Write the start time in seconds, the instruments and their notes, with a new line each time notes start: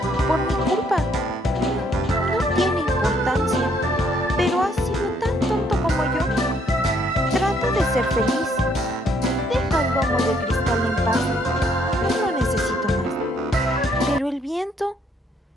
Already playing: grand piano G3 C4 E4 G4 C5, violin section B4 B5
0.02 fingered electric bass B1, baritone saxophone G2, tonewheel organ G4, closed hi-hat, high conga, low conga
0.12 snare
0.19 fingered electric bass C2, baritone saxophone C3, grand piano G3 C4 E4 G4 C5, kick, closed hi-hat
0.49 kick, closed hi-hat, high conga
0.58 fingered electric bass C2, grand piano G3 C4 E4 G4 C5, snare
0.66 clean electric guitar C4 E4 G4, snare, closed hi-hat
0.82 muted fingered electric bass stroke
0.96 fingered electric bass A1, grand piano G3 C4 E4 G4 B4, kick, closed hi-hat, low conga
1.03 grand piano C5, high conga
1.13 baritone saxophone A2, kick, closed hi-hat
1.29 muted fingered electric bass stroke, muted conga
1.44 fingered electric bass B1, grand piano G3 C4 E4 G4 B4 E5, kick, closed hi-hat
1.53 snare, high conga
1.61 baritone saxophone G2, clean electric guitar C4 E4 G4, grand piano G5, snare, closed hi-hat
1.77 grand piano G3 C4 E4 G4 C5, muted conga
1.92 fingered electric bass E1, baritone saxophone G2, grand piano C6, kick, closed hi-hat, high conga, low conga
2.02 snare
2.08 fingered electric bass F1, baritone saxophone F2, grand piano A3 C4 F4 A4 C5, violin section A4 A5, tonewheel organ E5, kick, closed hi-hat
2.25 muted conga
2.40 tonewheel organ D5, kick, closed hi-hat, high conga
2.48 fingered electric bass F1, grand piano A3 C4 F4 A4 C5, snare
2.56 clean electric guitar C4 F4 A4, snare, closed hi-hat, muted conga, high conga
2.87 fingered electric bass F1, grand piano A3 C4 F4 A4 D5, tonewheel organ C5, kick, closed hi-hat, low conga
2.96 high conga
3.04 fingered electric bass C2, baritone saxophone E2, tonewheel organ B4, kick, closed hi-hat, muted conga
3.34 fingered electric bass F2, grand piano A3 C4 F4 A4 C5, tonewheel organ A4, kick, closed hi-hat
3.43 high conga
3.50 fingered electric bass F1, baritone saxophone D2, clean electric guitar C4 F4 A4, tonewheel organ C5, snare, closed hi-hat
3.66 grand piano A3 C4 F4 A4 C5
3.82 fingered electric bass E1, baritone saxophone D2, tonewheel organ D5, closed hi-hat, high conga, low conga
3.98 fingered electric bass F1, baritone saxophone F2, grand piano A3 C4 F4 A4 C5, kick, closed hi-hat, muted conga
4.15 muted conga
4.30 kick, closed hi-hat, high conga
4.37 fingered electric bass F1, grand piano A3 C4 F4 A4 B4, snare
4.46 clean electric guitar C4 F4 A4, snare, closed hi-hat, high conga
4.62 muted fingered electric bass stroke
4.76 fingered electric bass E1, grand piano A3 C4 F4 A4 B4, kick, closed hi-hat, low conga
4.86 high conga
4.94 baritone saxophone E2, kick, closed hi-hat
5.09 muted fingered electric bass stroke
5.25 fingered electric bass F1, grand piano A3 C4 F4 A4 C5, kick, closed hi-hat
5.33 high conga
5.41 fingered electric bass C2, baritone saxophone D2, clean electric guitar C4 F4 A4, snare, closed hi-hat
5.56 grand piano A3 C4 F4 A4 C5, muted conga
5.72 fingered electric bass B1, baritone saxophone D2, kick, closed hi-hat, high conga, low conga
5.88 fingered electric bass C2, baritone saxophone C3, grand piano G3 C4 E4 G4 C5, tonewheel organ B4, violin section E5 E6, kick, closed hi-hat, tambourine
6.20 tonewheel organ C5, kick, closed hi-hat, high conga
6.27 fingered electric bass C2, grand piano G3 C4 E4 G4 A4, snare
6.37 clean electric guitar C4 E4 G4, tonewheel organ D5, snare, closed hi-hat, tambourine, muted conga, high conga
6.67 fingered electric bass B1, grand piano G3 C4 E4 G4 C5, tonewheel organ E5, kick, closed hi-hat, low conga
6.76 high conga
6.84 fingered electric bass G1, baritone saxophone A2, kick, closed hi-hat, tambourine, muted conga
7.00 muted conga
7.15 fingered electric bass C3, grand piano G3 C4 E4 G4 C5, kick, closed hi-hat
7.24 snare, high conga
7.31 fingered electric bass C2, baritone saxophone G2, clean electric guitar C4 E4 G4, snare, closed hi-hat, tambourine
7.47 grand piano G3 C4 E4 G4 B4
7.56 tonewheel organ E5
7.62 fingered electric bass B1, baritone saxophone G2, tonewheel organ D5, open hi-hat, high conga, low conga
7.73 snare
7.79 fingered electric bass C2, baritone saxophone C3, grand piano G3 C4 E4 G4 C5, tonewheel organ C5, kick, closed hi-hat, tambourine
8.10 kick, closed hi-hat, high conga
8.19 fingered electric bass C2, grand piano G3 C4 E4 G4 C5, snare
8.27 clean electric guitar C4 E4 G4, snare, closed hi-hat, tambourine, muted conga, high conga
8.43 muted fingered electric bass stroke
8.57 fingered electric bass A1, grand piano G3 C4 E4 G4 C5, kick, closed hi-hat, low conga
8.67 high conga
8.75 baritone saxophone A2, kick, closed hi-hat, tambourine
8.91 muted fingered electric bass stroke, muted conga
9.05 fingered electric bass B1, grand piano G3 C4 E4 G4 C5, kick, closed hi-hat
9.16 high conga
9.22 baritone saxophone G2, clean electric guitar C4 E4 G4, snare, closed hi-hat, tambourine, muted conga
9.38 grand piano G3 C4 E4 G4 D5
9.54 fingered electric bass E1, baritone saxophone G2, kick, closed hi-hat, high conga, low conga
9.70 fingered electric bass F1, baritone saxophone F2, grand piano A3 C4 F4 A4 C5, tonewheel organ E5, violin section F5 F6, kick, closed hi-hat, tambourine, muted conga
10.02 tonewheel organ D5, kick, closed hi-hat, high conga
10.09 fingered electric bass F1, grand piano A3 C4 F4 A4 C5
10.18 clean electric guitar C4 F4 A4, snare, closed hi-hat, tambourine, muted conga, high conga
10.35 muted conga
10.42 tonewheel organ D5
10.48 fingered electric bass E1, grand piano A3 C4 F4 A4 B4, tonewheel organ C5, kick, closed hi-hat, low conga
10.55 grand piano C5
10.59 high conga
10.66 fingered electric bass F1, baritone saxophone E2, kick, closed hi-hat, tambourine
10.83 muted conga
10.96 fingered electric bass F2, grand piano A3 C4 F4 A4 D5, kick, closed hi-hat
11.06 high conga
11.13 fingered electric bass G1, baritone saxophone D2, clean electric guitar C4 F4 A4, tonewheel organ B4, snare, closed hi-hat, tambourine
11.29 grand piano A3 C4 F4 A4 B4
11.45 fingered electric bass E1, baritone saxophone D2, tonewheel organ C5, closed hi-hat, high conga, low conga
11.54 snare
11.61 fingered electric bass F1, baritone saxophone F2, grand piano A3 C4 F4 A4 C5, kick, closed hi-hat, tambourine
11.92 kick, closed hi-hat, high conga
12.01 fingered electric bass F1, grand piano A3 C4 F4 A4 B4, snare
12.09 clean electric guitar C4 F4 A4, snare, closed hi-hat, tambourine, high conga
12.26 muted fingered electric bass stroke
12.40 fingered electric bass E1, grand piano A3 C4 F4 A4 B4, kick, closed hi-hat, low conga
12.46 grand piano C5, high conga
12.57 baritone saxophone E2, kick, closed hi-hat, tambourine, muted conga
12.73 muted fingered electric bass stroke, muted conga
12.88 fingered electric bass F1, grand piano A3 C4 F4 A4 C5, kick, closed hi-hat
12.96 high conga
13.05 baritone saxophone D2, clean electric guitar C4 F4 A4
13.20 grand piano A3 C4 F4 A4 B4
13.36 baritone saxophone D2
13.52 fingered electric bass C2, baritone saxophone C3, grand piano G3 C4 E4 G4 C5, violin section B4 B5, tonewheel organ E5, kick, crash, tambourine
13.68 muted conga
13.76 tonewheel organ C#5
13.83 tonewheel organ D5, kick, closed hi-hat, high conga
13.92 fingered electric bass C2, grand piano G3 C4 E4 G4 D5, snare
14.00 clean electric guitar E4 G4 C5, snare, closed hi-hat, tambourine, muted conga, high conga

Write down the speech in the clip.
Por mi culpa. No tiene importancia. Pero has sido tan tonto como yo. Trata de ser feliz. Deja el domo de cristal en paz. No lo necesito más. Pero el viento.